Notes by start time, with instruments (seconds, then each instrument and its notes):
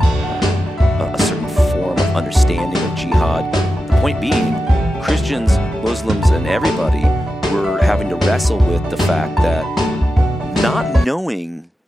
0.00 upright bass D2, steel-string acoustic guitar D3 A3 D4 F#4 A4, upright piano A5, kick, open hi-hat, crash
0.05 honky-tonk piano D5 F#5 A5
0.23 steel-string acoustic guitar A4, honky-tonk piano D5, upright piano F#5
0.27 steel-string acoustic guitar D4 F#4, honky-tonk piano F#5 A5, muted upright bass stroke
0.42 upright bass F#2, steel-string acoustic guitar A3 D4 F#4 A4, honky-tonk piano D5 F#5 A5, snare
0.65 steel-string acoustic guitar D4 F#4 A4, honky-tonk piano D5 F#5 A5, muted upright bass stroke
0.78 upright bass F#2, steel-string acoustic guitar D3 A3 D4, honky-tonk piano D5, upright piano E5, kick, open hi-hat
0.82 steel-string acoustic guitar F#4 A4, honky-tonk piano F#5 B5
1.03 steel-string acoustic guitar D4 F#4 A4, honky-tonk piano D5 F#5 A5, muted upright bass stroke
1.19 upright bass A2, steel-string acoustic guitar A3 D4 F#4 A4, honky-tonk piano D5 F#5 A5, snare
1.42 steel-string acoustic guitar D4 F#4 A4, honky-tonk piano D5 F#5 A5, muted upright bass stroke
1.56 upright bass D2, steel-string acoustic guitar D3 A3 D4 F#4 A4, upright piano D5, honky-tonk piano D5 F#5 A5, kick, open hi-hat
1.81 steel-string acoustic guitar D4 F#4 A4, honky-tonk piano D5 F#5 B5, muted upright bass stroke
1.96 upright bass F#2, steel-string acoustic guitar A3 D4 F#4 A4, honky-tonk piano D5 F#5 A5, upright piano E5, snare, open hi-hat
2.20 steel-string acoustic guitar D4 F#4 A4, honky-tonk piano D5 F#5 A5, muted upright bass stroke
2.35 upright bass B1, steel-string acoustic guitar D3 A3 D4 F#4 A4, honky-tonk piano D5 F#5 A5, upright piano F#5, kick, open hi-hat
2.58 steel-string acoustic guitar D4 F#4 A4, honky-tonk piano D5 F#5 A5, upright piano A5, muted upright bass stroke
2.73 upright bass F#2, steel-string acoustic guitar A3 D4 F#4 A4, honky-tonk piano D5 F#5 A5, snare, open hi-hat
2.97 upright bass A2, steel-string acoustic guitar D4 F#4 A4, honky-tonk piano D5 F#5 A5
3.12 upright bass D2, steel-string acoustic guitar D3 A3 D4 F#4 A4, honky-tonk piano D5 F#5 A5, upright piano A5, kick, open hi-hat
3.35 steel-string acoustic guitar F#4 A4, honky-tonk piano D5 F#5 A5, upright piano F#5
3.39 steel-string acoustic guitar D4
3.52 upright bass F#2, steel-string acoustic guitar A3 D4 F#4 A4, honky-tonk piano D5 F#5 A5, snare, open hi-hat
3.76 steel-string acoustic guitar D4 F#4 A4, honky-tonk piano D5 F#5 A5, muted upright bass stroke
3.90 upright bass F#2, steel-string acoustic guitar D3 A3 D4 F#4 A4, honky-tonk piano D5 F#5 A5, upright piano E5, kick, open hi-hat
4.15 steel-string acoustic guitar D4 F#4 A4, honky-tonk piano D5 F#5 A5, muted upright bass stroke
4.29 upright bass A2, steel-string acoustic guitar A3 D4 F#4 A4, honky-tonk piano D5 F#5 A5, upright piano F#5, snare, open hi-hat
4.52 steel-string acoustic guitar F#4 A4, honky-tonk piano D5 F#5 A5, upright piano F#5, muted upright bass stroke
4.57 steel-string acoustic guitar D4
4.67 upright bass A1, steel-string acoustic guitar A2 E3 G3, honky-tonk piano C#5 E5 A5, upright piano G5, kick, open hi-hat
4.71 steel-string acoustic guitar C#4 G4 A4
4.93 steel-string acoustic guitar G3 C#4 G4 A4, honky-tonk piano C#5 E5 G5, muted upright bass stroke
5.08 upright bass C#2, steel-string acoustic guitar G3 C#4 G4 A4, honky-tonk piano C#5 E5 A5, snare, open hi-hat
5.32 steel-string acoustic guitar G3 C#4 G4 A4, honky-tonk piano C#5 E5 A5, muted upright bass stroke
5.47 upright bass G1, steel-string acoustic guitar A2 E3 G3 C#4 G4 A4, honky-tonk piano C#5 E5 F#5, kick, open hi-hat
5.71 steel-string acoustic guitar G3 C#4 G4 A4, honky-tonk piano C#5 E5 A5, muted upright bass stroke
5.86 upright bass C#2, steel-string acoustic guitar G3 C#4 G4 A4, honky-tonk piano C#5 E5 A5, snare
6.09 upright bass C#2, steel-string acoustic guitar G3 C#4 G4 A4, honky-tonk piano C#5 E5 A5, floor tom
6.23 upright bass D2, steel-string acoustic guitar D3 A3, honky-tonk piano D5 F#5, upright piano A5, kick, open hi-hat
6.27 steel-string acoustic guitar D4 F#4 A4, honky-tonk piano A5
6.47 steel-string acoustic guitar F#4 A4, honky-tonk piano D5 F#5 A5, upright piano B5
6.51 steel-string acoustic guitar D4
6.63 upright bass A2, steel-string acoustic guitar D3 A3 D4 F#4 A4, honky-tonk piano D5 F#5 B5, upright piano A5, snare
6.88 steel-string acoustic guitar D4 F#4 A4, honky-tonk piano D5 F#5 A5, kick
7.03 upright bass B2, steel-string acoustic guitar A3 D4 F#4 A4, honky-tonk piano D5 F#5 A5, upright piano F#5, kick, open hi-hat
7.27 steel-string acoustic guitar D4 F#4 A4, honky-tonk piano D5 F#5 B5, muted upright bass stroke
7.42 steel-string acoustic guitar D3 A3 D4 F#4 A4, upright bass D3, honky-tonk piano D5 F#5 A5, snare, open hi-hat
7.64 steel-string acoustic guitar A4, honky-tonk piano D5 F#5, upright piano E5, muted upright bass stroke
7.68 steel-string acoustic guitar D4 F#4, honky-tonk piano A5
7.79 upright bass D2, steel-string acoustic guitar D3 A3 D4, upright piano D5, honky-tonk piano D5 F#5 B5, kick, open hi-hat
7.83 steel-string acoustic guitar F#4 A4
8.04 steel-string acoustic guitar D4 F#4 A4, honky-tonk piano D5 F#5 A5, muted upright bass stroke
8.20 upright bass F#2, steel-string acoustic guitar D3 A3 D4 F#4 A4, honky-tonk piano D5 F#5 A5, snare, open hi-hat
8.44 steel-string acoustic guitar D4 F#4 A4, honky-tonk piano D5 F#5 B5, muted upright bass stroke, kick
8.60 upright bass B1, steel-string acoustic guitar A3 D4 F#4 A4, honky-tonk piano D5 F#5 A5, kick, open hi-hat
8.84 steel-string acoustic guitar D4 F#4 A4, honky-tonk piano D5 F#5 A5, muted upright bass stroke
8.99 upright bass F#2, steel-string acoustic guitar D3 A3 D4 F#4 A4, honky-tonk piano D5 F#5 A5, snare
9.23 steel-string acoustic guitar D4 F#4 A4, honky-tonk piano D5 F#5 A5, muted upright bass stroke
9.37 upright bass D2, steel-string acoustic guitar D3 A3 D4 F#4 A4, honky-tonk piano D5 F#5 A5, upright piano A5, kick, open hi-hat
9.61 steel-string acoustic guitar D4 F#4 A4, honky-tonk piano D5 F#5 A5, upright piano B5
9.77 upright bass A2, steel-string acoustic guitar D3 A3 D4 F#4 A4, honky-tonk piano D5 F#5, upright piano A5, snare, open hi-hat
10.01 steel-string acoustic guitar D4 F#4 A4, honky-tonk piano D5 F#5 A5, muted upright bass stroke, kick
10.16 upright bass B2, steel-string acoustic guitar A3 D4 F#4 A4, honky-tonk piano D5 F#5 A5, upright piano F#5, kick, open hi-hat
10.40 steel-string acoustic guitar D4 F#4 A4, honky-tonk piano D5 F#5 A5, muted upright bass stroke
10.55 steel-string acoustic guitar D3 A3 D4 F#4 A4, upright bass D3, honky-tonk piano D5 F#5 A5, snare, open hi-hat
10.79 steel-string acoustic guitar D4 F#4 A4, honky-tonk piano D5 F#5 A5, upright piano E5, muted upright bass stroke
10.94 upright bass A1, steel-string acoustic guitar A2 E3 G3 C#4 G4 A4, honky-tonk piano C#5 E5 A5, upright piano C#5, kick, open hi-hat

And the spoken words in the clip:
um, a, a certain form of understanding of jihad. The point being, Christians, Muslims, and everybody were having to wrestle with the fact that not knowing